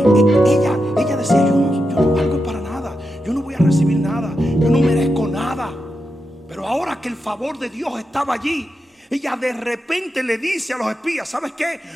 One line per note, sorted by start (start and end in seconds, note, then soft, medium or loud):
0.05 1.93 G#2 soft
0.05 0.94 D#4 soft
0.05 0.34 F#4 soft
0.05 0.36 B4 medium
0.34 1.26 F#4 soft
0.34 0.99 C#5 medium
0.97 1.30 D#5 medium
1.29 1.95 F#3 soft
1.29 1.96 G#3 soft
1.29 1.96 C#4 soft
1.29 1.94 C#5 soft
1.29 1.99 F5 medium
1.97 4.36 D#2 soft
1.97 4.05 F#4 soft
1.97 4.05 A#4 soft
1.97 4.04 D#5 soft
3.59 4.54 D#3 soft
3.59 4.58 F#3 soft
3.59 4.58 C#4 soft
4.38 8.11 D#2 soft
4.46 8.20 A#2 soft
4.56 8.29 D#3 soft
4.62 8.37 A#3 soft
4.62 8.35 A#4 soft
4.73 8.47 C#4 soft
4.82 8.56 F#4 soft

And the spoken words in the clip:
E, ella, ella decía, yo no, yo no valgo para nada. Yo no voy a recibir nada. Yo no merezco nada. Pero ahora que el favor de Dios estaba allí, ella de repente le dice a los espías, ¿sabes qué?